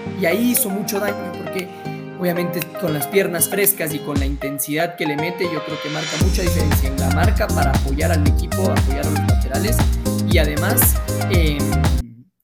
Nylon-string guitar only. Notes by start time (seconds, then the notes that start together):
Already playing: A#4
1.08 C5
1.34 G4
1.85 G4
2.87 G#4
3.39 G#4
3.90 G#4
5.18 A#4
5.44 C5
5.70 C5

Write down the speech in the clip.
y ahí hizo mucho daño, porque obviamente con las piernas frescas y con la intensidad que le mete, yo creo que marca mucha diferencia en la marca para apoyar al equipo, apoyar a los laterales, y además em,